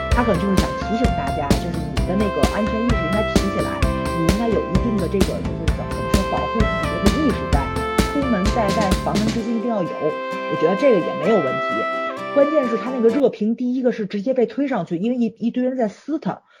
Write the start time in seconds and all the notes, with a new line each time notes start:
Already playing: A1 A2 G3 C4 E4 A4 B4 C5 D5 E5
0.10 F1 F2 F3 A3 C4 F4 A4 C5 D5, kick, floor tom, tambourine
0.34 F3 A3 C4 F4 A4 C5, floor tom, tambourine
0.57 F3 A3 C4 F4 B4, kick, snare, clap, floor tom, tambourine
0.61 A4
0.81 C4 F4 A4 F5, floor tom
1.04 F1 F3 A3 C4 F4 A4 C5, kick, clap, floor tom, tambourine
1.27 C4 F4 A4, floor tom, tambourine
1.50 B1 F3 A3 C4 F4 A4 C5, kick, snare, clap, floor tom, tambourine
1.73 C4 F4 A4, floor tom, tambourine
1.96 C2 C3 G3 C4 E4 G4 C5 E5, kick, floor tom, tambourine
2.19 G3 C4 E4 G4 C5 G5, floor tom, tambourine
2.43 G3 C4 E4 G4 C5 G5, kick, snare, clap, floor tom, tambourine
2.66 C4 E4 G4, floor tom
2.89 C2 C3 G3 C4 E4 G4 C5 E5, kick, floor tom
3.12 C4 E4 G4, floor tom, tambourine
3.36 G2 G3 C4 E4 G4 C5 D5 E5, kick, snare, clap, floor tom, tambourine
3.59 C4 E4 G4, floor tom, tambourine
3.82 C2 C3 G3 C4 E4 G4 C5 E5, kick, floor tom, tambourine
4.05 G3 C4 E4 G4 C5, floor tom, tambourine
4.27 G3 C4 E4 G4 C5 D5, kick, snare, clap, floor tom, tambourine
4.51 C4 E4 G4, floor tom
4.74 C2 C3 G3 C4 E4 G4 C5 D5, kick, floor tom
4.97 C4 E4 G4, floor tom, tambourine
5.20 E2 G3 C4 E4 G4 C5 E5, kick, snare, clap, floor tom, tambourine
5.44 A1 A2 G3 A3 C4 E4 G4 A4 C5, floor tom
5.67 A2 E3 G3 C4 E4 A4 C5, kick, floor tom, tambourine
5.90 G3 C4 E4 A4 C5, floor tom, tambourine
6.12 G3 C4 E4 A4 C5, kick, snare, clap, floor tom, tambourine
6.36 G3 C4 E4 A4, floor tom
6.60 A1 A2 E3 G3 C4 E4 A4 D5 E5, kick, floor tom
6.83 G3 C4 E4 A4 D5, floor tom, tambourine
7.06 E2 G3 C4 E4 A4 D5, kick, snare, clap, floor tom, tambourine
7.29 G3 C4 E4 A4 C5, floor tom, tambourine
7.53 F1 F2 F3 A3 C4 F4 A4 C5, kick, floor tom, tambourine
7.76 F3 A3 C4 F4 A4 C5, floor tom, tambourine
7.99 F3 A3 C4 F4 A4 C5, kick, snare, clap, floor tom, tambourine
8.21 C4 F4 A4 D5, floor tom, tambourine
8.44 C2 C3 G3 C4 E4 A4 C5, kick, snare, clap, tambourine
8.68 E2 C4 E4 A4, snare, tambourine
8.80 snare
8.91 D2 G3 C4 E4 A4 C5, kick, snare, clap, tambourine
9.15 C2 C4 E4 A4, snare, tambourine
9.27 snare
9.38 C3 G3 C4 E4 G4 C5
9.61 C4 E4 G4
9.85 G3 C4 E4 G4
10.09 C4 E4 G4
10.31 C3 G3 C4 E4 G4
10.54 C4 E4 G4
10.77 G3 C4 E4 G4
11.00 C4 E4 G4
11.23 C3 G3 C4 E4 G4 E5
11.47 C4 E4 G4
11.69 G3 C4 E4 G4
11.93 C4 E4 G4
12.10 C5
12.17 C3 G3 C4 E4 G4 D5
12.40 C4 E4 G4
12.63 G3 C4 E4 G4
12.86 G3 C4 E4 A4
13.09 A2 E3 G3 C4 E4 A4 E5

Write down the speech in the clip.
他可能就是想提醒大家，就是你的那个安全意识应该提起来，你应该有一定的这个就是怎么怎么说保护自己的这个意识在，出门在外防人之心一定要有。我觉得这个也没有问题，关键是他那个热评，第一个是直接被推上去，因为一一堆人在撕他，